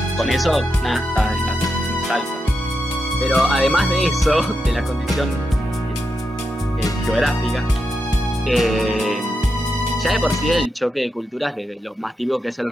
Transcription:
0.00 0.26 F#1 medium
0.00 0.27 E3 medium
0.00 0.30 E4 medium
0.00 0.30 F#4 medium
0.00 0.31 G#4 loud
0.00 2.44 E5 medium
0.00 0.74 G#5 loud
0.00 2.44 G#5 medium
0.00 2.44 F#6 medium
0.08 shaker soft
0.30 1.13 E1 medium
0.30 0.71 E4 medium
0.30 0.72 F#4 medium
0.30 0.72 G#4 loud
0.30 closed hi-hat medium
0.53 shaker soft
0.73 1.15 E4 medium
0.73 1.15 F#4 medium
0.73 1.15 G#4 medium
0.73 2.48 B5 loud
0.73 kick medium
0.73 closed hi-hat medium
0.73 shaker medium
0.95 shaker medium
1.16 2.00 E1 loud
1.16 1.59 A#3 medium
1.16 1.58 E4 medium
1.16 1.58 F#4 medium
1.16 kick medium
1.16 closed hi-hat medium
1.39 shaker soft
1.60 2.02 E4 medium
1.60 2.02 F#4 medium
1.60 2.02 B4 loud
1.60 snare loud
1.60 closed hi-hat medium
1.60 shaker medium
1.84 shaker soft
2.03 2.45 E4 loud
2.03 2.45 F#4 medium
2.03 2.45 G#4 loud
2.03 snare soft
2.03 closed hi-hat medium
2.03 shaker soft
2.26 shaker soft
2.47 3.09 B1 medium
2.47 3.74 B2 medium
2.47 2.89 C#4 medium
2.47 2.89 D#4 medium
2.47 2.89 B4 loud
2.47 9.16 C#5 medium
2.47 9.13 F#5 medium
2.47 5.48 C#6 loud
2.47 10.65 D#6 medium
2.47 kick loud
2.47 closed hi-hat medium
2.47 shaker medium
2.70 shaker soft
2.90 3.32 C#4 medium
2.90 3.32 D#4 medium
2.90 3.32 B4 medium
2.90 closed hi-hat medium
2.90 shaker soft
3.11 3.74 B1 medium
3.11 shaker soft
3.33 3.75 C#4 medium
3.33 3.75 D#4 medium
3.33 3.76 B4 medium
3.33 snare loud
3.33 closed hi-hat medium
3.33 shaker medium
3.56 shaker soft
3.77 4.61 B1 medium
3.77 4.19 C#4 medium
3.77 4.19 D#4 medium
3.77 4.19 B4 medium
3.77 closed hi-hat medium
4.01 shaker soft
4.21 4.63 C#4 medium
4.21 4.63 D#4 medium
4.21 4.63 B4 medium
4.21 kick medium
4.21 closed hi-hat medium
4.21 shaker medium
4.42 shaker soft
4.64 5.05 C#2 medium
4.64 5.06 C#4 medium
4.64 5.06 D#4 medium
4.64 5.07 F#4 medium
4.64 kick medium
4.64 closed hi-hat medium
4.86 shaker soft
5.08 5.49 C#2 medium
5.08 5.49 C#4 loud
5.08 5.50 D#4 loud
5.08 5.50 A#4 loud
5.08 snare loud
5.08 closed hi-hat medium
5.08 shaker medium
5.31 shaker soft
5.51 6.57 A#1 medium
5.51 6.79 A#2 medium
5.51 5.58 G#3 medium
5.51 6.35 D#4 medium
5.51 6.35 F#4 medium
5.51 9.39 C#6 medium
5.51 kick loud
5.51 crash medium
5.51 shaker soft
5.58 6.37 A#3 medium
5.73 shaker soft
5.96 closed hi-hat medium
5.96 shaker medium
6.18 shaker soft
6.38 6.80 A#3 medium
6.38 6.80 D#4 medium
6.38 6.81 F#4 medium
6.38 closed hi-hat medium
6.38 shaker soft
6.59 7.22 G#1 medium
6.59 shaker soft
6.82 7.24 A#3 medium
6.82 7.24 D#4 medium
6.82 7.24 F#4 medium
6.82 7.65 A#5 medium
6.82 snare medium
6.82 closed hi-hat medium
6.82 shaker medium
7.04 shaker soft
7.26 8.09 A#1 loud
7.26 7.67 A#3 medium
7.26 7.67 D#4 medium
7.26 7.68 F#4 medium
7.26 closed hi-hat medium
7.48 shaker soft
7.69 8.10 A#3 medium
7.69 8.11 D#4 medium
7.69 8.11 F#4 medium
7.69 8.57 G#5 loud
7.69 kick medium
7.69 closed hi-hat medium
7.69 shaker medium
7.90 shaker soft
8.12 8.96 A#1 medium
8.12 8.54 A#3 medium
8.12 8.54 D#4 medium
8.12 8.55 F#4 medium
8.12 kick medium
8.12 closed hi-hat medium
8.34 shaker soft
8.56 8.97 A#3 medium
8.56 8.98 D#4 medium
8.56 8.98 F#4 loud
8.56 8.78 F#5 medium
8.56 snare loud
8.56 closed hi-hat medium
8.56 shaker medium
8.78 9.00 A#5 medium
8.78 shaker soft
8.99 9.41 A#3 medium
8.99 9.41 D#4 medium
8.99 9.42 G#4 loud
8.99 10.65 B5 loud
8.99 closed hi-hat medium
8.99 shaker soft
9.22 shaker soft
9.43 10.04 G#1 medium
9.43 10.65 G#2 medium
9.43 9.85 A#3 medium
9.43 9.85 B3 medium
9.43 9.85 G#4 loud
9.43 10.65 D#5 medium
9.43 10.65 G#5 medium
9.43 kick loud
9.43 closed hi-hat medium
9.43 shaker medium
9.66 shaker soft
9.86 10.28 A#3 medium
9.86 10.28 B3 medium
9.86 10.28 G#4 medium
9.86 closed hi-hat medium
9.86 shaker soft
10.07 10.65 G#1 medium
10.07 shaker soft
10.30 10.65 A#3 medium
10.30 10.65 B3 medium
10.30 10.65 G#4 medium
10.30 snare loud
10.30 closed hi-hat medium
10.30 shaker medium
10.52 shaker soft

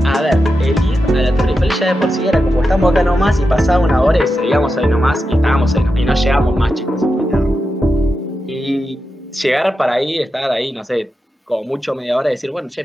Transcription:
0.00 0.11 D2 loud
0.00 2.31 F#3 medium
0.00 1.07 D4 medium
0.00 1.07 E4 medium
0.00 shaker medium
0.14 cross-stick medium
0.14 closed hi-hat medium
0.14 cabasa medium
0.14 shaker medium
0.32 0.72 D2 medium
0.32 0.49 F#3 medium
0.32 0.50 D4 medium
0.32 0.50 E4 medium
0.32 kick medium
0.32 shaker medium
0.46 cross-stick medium
0.46 high woodblock medium
0.46 shaker medium
0.63 shaker medium
0.77 1.04 A1 medium
0.77 kick medium
0.77 closed hi-hat medium
0.77 cabasa medium
0.77 high woodblock medium
0.77 shaker medium
0.95 shaker medium
1.08 1.51 F#1 loud
1.08 1.37 A3 medium
1.08 2.32 C4 medium
1.08 1.37 C4 medium
1.08 1.37 F#4 loud
1.08 2.32 A4 medium
1.08 shaker medium
1.26 shaker medium
1.39 1.60 A3 medium
1.39 1.60 C4 medium
1.39 1.60 F#4 medium
1.39 kick medium
1.39 closed hi-hat medium
1.39 cabasa medium
1.39 high woodblock medium
1.39 shaker medium
1.57 1.69 F#1 loud
1.57 kick medium
1.57 shaker medium
1.71 clap medium
1.71 shaker medium
1.88 high woodblock medium
1.88 shaker soft
2.02 2.22 A3 medium
2.02 2.23 C4 medium
2.02 2.23 F#4 medium
2.02 cross-stick loud
2.02 closed hi-hat medium
2.02 cabasa medium
2.02 shaker medium
2.19 shaker medium
2.33 2.76 E1 loud
2.33 3.57 E3 medium
2.33 2.54 G3 medium
2.33 2.54 D4 medium
2.33 3.57 D4 medium
2.33 2.98 E4 medium
2.33 2.54 E4 loud
2.33 3.57 G4 medium
2.33 kick loud
2.33 high woodblock medium
2.33 shaker medium
2.51 shaker medium
2.64 cross-stick medium
2.64 closed hi-hat medium
2.64 cabasa medium
2.64 shaker medium
2.82 3.22 E1 loud
2.82 2.99 G3 medium
2.82 3.00 D4 medium
2.82 3.00 E4 medium
2.82 shaker medium
2.96 3.54 G4 loud
2.96 cross-stick loud
2.96 high woodblock medium
2.96 shaker medium
3.13 shaker medium
3.27 3.55 G1 medium
3.27 kick medium
3.27 closed hi-hat medium
3.27 cabasa medium
3.27 high woodblock medium
3.27 shaker medium
3.45 shaker medium
3.58 4.01 A1 loud
3.58 3.87 A3 medium
3.58 4.82 A3 medium
3.58 4.82 C4 medium
3.58 3.87 C4 medium
3.58 6.06 E4 medium
3.58 3.87 E4 loud
3.58 4.23 A4 loud
3.58 kick loud
3.58 shaker medium
3.76 shaker medium
3.89 4.10 A3 medium
3.89 4.10 C4 medium
3.89 4.10 E4 medium
3.89 kick medium
3.89 closed hi-hat medium
3.89 cabasa medium
3.89 high woodblock medium
3.89 shaker medium
4.07 4.19 A1 medium
4.07 shaker medium
4.21 4.79 B4 loud
4.21 cross-stick medium
4.21 clap medium
4.21 shaker medium
4.38 high woodblock medium
4.38 shaker medium
4.52 4.72 A3 medium
4.52 4.73 C4 medium
4.52 4.73 E4 medium
4.52 kick loud
4.52 cross-stick loud
4.52 closed hi-hat medium
4.52 cabasa medium
4.52 shaker medium
4.69 shaker medium
4.83 5.11 D2 loud
4.83 5.04 F#3 loud
4.83 6.07 F#3 medium
4.83 5.04 D4 medium
4.83 6.07 D4 medium
4.83 5.04 E4 loud
4.83 6.12 A4 loud
4.83 kick loud
4.83 high woodblock medium
4.83 shaker medium
5.01 shaker medium
5.14 cross-stick medium
5.14 closed hi-hat medium
5.14 cabasa medium
5.14 shaker medium
5.32 5.72 D2 medium
5.32 5.49 F#3 medium
5.32 5.50 D4 medium
5.32 5.50 E4 medium
5.32 kick medium
5.32 shaker medium
5.46 cross-stick medium
5.46 high woodblock medium
5.46 shaker medium
5.63 shaker medium
5.77 6.05 A1 medium
5.77 kick medium
5.77 closed hi-hat medium
5.77 cabasa medium
5.77 high woodblock medium
5.77 shaker medium
5.95 shaker medium
6.08 6.51 F#1 loud
6.08 7.32 F#3 medium
6.08 6.37 A3 loud
6.08 6.37 C4 medium
6.08 7.32 C4 medium
6.08 6.98 F#4 medium
6.08 6.37 F#4 loud
6.08 7.32 A4 medium
6.08 shaker medium
6.26 shaker medium
6.39 6.60 A3 medium
6.39 6.60 C4 medium
6.39 6.60 F#4 medium
6.39 kick medium
6.39 closed hi-hat medium
6.39 cabasa medium
6.39 high woodblock medium
6.39 shaker medium
6.57 6.69 F#1 loud
6.57 kick loud
6.57 shaker medium
6.71 snare medium
6.88 snare medium
6.88 high woodblock medium
7.02 7.22 A3 medium
7.02 7.23 C4 medium
7.02 7.23 F#4 medium
7.02 snare medium
7.02 closed hi-hat medium
7.20 snare loud
7.33 7.52 E1 loud
7.33 7.52 G3 medium
7.33 7.52 D4 medium
7.33 7.52 E4 loud
7.33 7.52 G4 medium
7.33 kick loud
7.33 snare medium
7.33 high woodblock medium
7.82 8.11 E1 loud
7.82 8.04 G3 medium
7.82 8.05 D4 medium
7.82 8.05 E4 loud
7.82 8.11 G4 medium
7.82 kick loud
7.82 crash medium
7.82 high woodblock medium

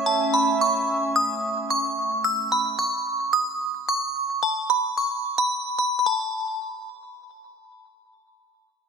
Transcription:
0.00 2.75 A3 medium
0.00 2.74 C#4 medium
0.00 2.74 E5 medium
0.00 2.75 G#5 medium
0.06 0.34 A5 medium
0.34 0.61 B5 medium
0.61 1.17 C#6 medium
1.16 1.71 D#6 medium
1.70 2.26 C#6 medium
2.24 2.50 E6 medium
2.52 2.80 B5 medium
2.79 3.35 C#6 medium
3.33 3.89 D#6 medium
3.89 4.44 C#6 medium
4.43 4.70 A5 medium
4.70 4.98 B5 medium
4.98 5.35 C#6 medium
5.38 5.76 B5 medium
5.79 5.98 B5 medium
5.99 6.06 B5 soft
6.06 6.57 A5 medium

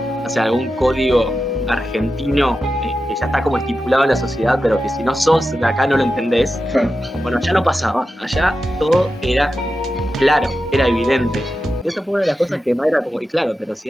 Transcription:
0.00 0.51 A#1 medium
0.00 1.09 F3 medium
0.00 1.10 A#3 medium
0.00 0.47 C#4 medium
0.00 1.10 C#4 medium
0.50 0.74 F#1 medium
0.50 0.82 D#4 medium
0.80 1.04 F1 medium
0.80 1.39 D#4 medium
1.09 1.46 E1 loud
1.09 1.69 E3 medium
1.09 1.70 B3 medium
1.09 1.72 D#4 medium
1.09 1.71 G#4 medium
1.55 1.91 G#1 medium
1.70 2.30 E3 medium
1.70 2.31 B3 medium
1.70 2.33 D#4 medium
1.70 2.32 G#4 medium
2.00 2.24 A#1 medium
2.31 2.55 B1 medium
2.31 3.21 E3 medium
2.31 3.22 B3 medium
2.31 3.22 D#4 medium
2.31 3.22 G#4 medium
2.61 3.09 C#2 medium
2.61 3.53 G#4 medium
3.22 3.94 D#2 loud
3.22 4.11 D#3 soft
3.22 4.11 A#3 medium
3.22 4.12 C#4 medium
3.53 4.69 G4 loud
4.12 4.36 B1 medium
4.12 4.69 D#3 medium
4.12 4.71 A#3 medium
4.12 4.72 C#4 medium
4.12 4.73 G4 medium
4.42 5.28 C#2 medium
4.70 5.92 D#3 soft
4.70 5.92 A#3 medium
4.70 5.32 C#4 medium
4.70 5.93 C#4 medium
5.32 5.56 D#2 medium
5.32 5.63 D#4 medium
5.62 5.86 G1 medium
5.62 6.19 G#4 medium
5.91 6.17 G#1 medium
5.91 6.51 G#2 medium
5.91 6.52 F#3 medium
5.91 6.52 B3 medium
5.91 6.53 D#4 medium
6.38 6.74 G#1 medium
6.52 7.09 G#2 medium
6.52 7.14 F#3 medium
6.52 7.13 B3 medium
6.52 7.13 D#4 medium
6.83 7.07 B1 medium
7.11 7.37 D#2 medium
7.11 8.32 G#2 medium
7.11 8.33 B3 medium
7.16 8.34 D#4 medium
7.43 7.91 F2 medium
8.32 8.81 F#1 medium
8.32 8.91 F#3 medium
8.32 8.93 A#3 medium
8.32 8.93 C#4 medium
8.32 9.57 F#4 medium
8.32 kick medium
8.32 closed hi-hat medium
8.63 kick medium
8.63 closed hi-hat medium
8.92 9.17 G#1 medium
8.92 9.50 F#3 medium
8.92 9.52 A#3 medium
8.92 9.54 C#4 medium
8.92 snare loud
8.92 closed hi-hat medium
9.23 10.15 A#1 medium
9.23 kick medium
9.23 closed hi-hat medium
9.51 10.72 F#3 medium
9.51 10.73 A#3 medium
9.51 10.73 C#4 medium
9.51 closed hi-hat medium
9.57 10.74 F4 medium
9.57 10.16 A#4 medium
9.84 closed hi-hat medium
9.99 kick medium
10.13 10.37 F#1 medium
10.13 snare loud
10.13 closed hi-hat medium
10.18 10.71 A#4 medium
10.43 10.67 F1 medium
10.43 closed hi-hat medium
10.72 11.10 E1 loud
10.72 11.32 E3 medium
10.72 11.33 B3 medium
10.72 11.35 D#4 medium
10.72 11.34 G#4 medium
10.72 11.31 B4 medium
10.72 kick loud
10.72 closed hi-hat medium
11.04 closed hi-hat medium
11.18 11.54 G#1 medium
11.33 11.81 E3 medium
11.33 11.81 B3 medium
11.33 11.81 D#4 medium
11.33 11.81 G#4 medium
11.33 snare loud
11.33 closed hi-hat medium
11.64 11.81 A#1 medium
11.64 kick medium
11.64 closed hi-hat medium

